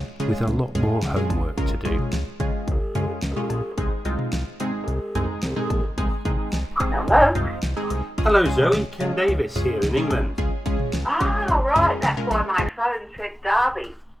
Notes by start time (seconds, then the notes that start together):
0.20 C#3 G#3 C#4 F4 G#4, closed hi-hat
0.47 C#2, closed hi-hat
0.75 C#2 G#3 C#4 F4 G#4, closed hi-hat, mid tom
1.02 C#2, snare, closed hi-hat
1.16 G#3 C#4 F4 G#4, mid tom
1.30 C2, kick, closed hi-hat, cowbell
1.57 C#2 G#3 C#4 F4 A#4, kick, closed hi-hat
1.85 C#2 G#3 C#4 F4 G#4, kick, closed hi-hat
1.99 mid tom
2.13 C#2, snare, closed hi-hat
2.40 C#3 G#3 C#4 F4 G#4, kick, closed hi-hat
2.68 C#2, kick, closed hi-hat
2.95 C#2 G#3 C#4 F4 G#4, closed hi-hat, mid tom
3.22 C#2, snare, closed hi-hat
3.36 G#3 C#4 F4 G#4, mid tom
3.50 A#1, closed hi-hat, cowbell
3.78 C2 G#3 C4 D#4 G#4, kick, closed hi-hat
4.05 C2 G#3 C4 D#4 F4, closed hi-hat
4.19 mid tom
4.33 C2, snare, closed hi-hat
4.60 C3 G#3 C4 D#4 G#4, closed hi-hat
4.88 C2, closed hi-hat
5.15 C2 G#3 C4 D#4 G#4, closed hi-hat, mid tom
5.43 C2, snare, closed hi-hat
5.56 G#3 C4 D#4 G#4, mid tom
5.70 A#1, kick, closed hi-hat, cowbell
5.98 C2 G#3 C4 D#4 G#4, kick, closed hi-hat
6.25 C2 G#3 C4 D#4 G#4, kick, closed hi-hat
6.53 C2, snare, closed hi-hat
6.80 C3 G#3 C4 D#4 G#4, kick, closed hi-hat, cowbell
7.08 C2, kick, closed hi-hat
7.21 mid tom
7.35 C2 G#3 C4 D#4 F4, closed hi-hat, mid tom
7.63 C2, snare, closed hi-hat
7.77 G#3 C4 D#4 G#4
7.90 C2, closed hi-hat
8.18 C#2 G#3 C#4 F4 G#4, kick, closed hi-hat
8.46 C#2 G#3 C#4 F4 G#4, closed hi-hat
8.59 mid tom
8.73 C#2, snare, closed hi-hat
9.00 C#3 G#3 C#4 F4 G#4, closed hi-hat
9.28 C#2, closed hi-hat
9.56 C#2 G#3 C#4 F4 G#4, closed hi-hat, mid tom
9.83 C#2, snare, closed hi-hat
9.97 G#3 C#4 F4 G#4, mid tom
10.10 C2, kick, closed hi-hat, cowbell
10.38 C#2 G#3 C#4 F4 G#4, kick, closed hi-hat
10.66 C#2 G#3 C#4 F4 G#4, kick, closed hi-hat
10.79 mid tom
10.93 C#2, snare, closed hi-hat
11.20 C#3 G#3 C#4 F4 G#4, kick, closed hi-hat
11.48 C#2, kick, closed hi-hat
11.76 C#2 G#3 C#4 F4 G#4, closed hi-hat, mid tom
12.03 C#2, snare, closed hi-hat
12.17 G#3 C#4 F4 A#4, mid tom
12.31 A#1, closed hi-hat, cowbell
12.58 C2 G#3 C4 D#4 G#4, kick, closed hi-hat